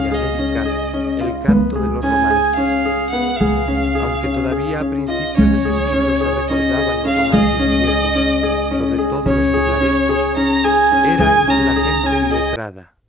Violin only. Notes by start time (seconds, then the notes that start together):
Already playing: F5
0.14 D#5
2.03 G#5
2.56 F5
3.10 F#5
3.37 F5
5.08 D#5
5.37 C#5
6.50 D#5
7.07 F5
7.35 D#5
9.28 C#5
10.37 A#5
10.65 G#5
11.20 G#5
11.50 A#5
12.06 G#5
12.33 D#5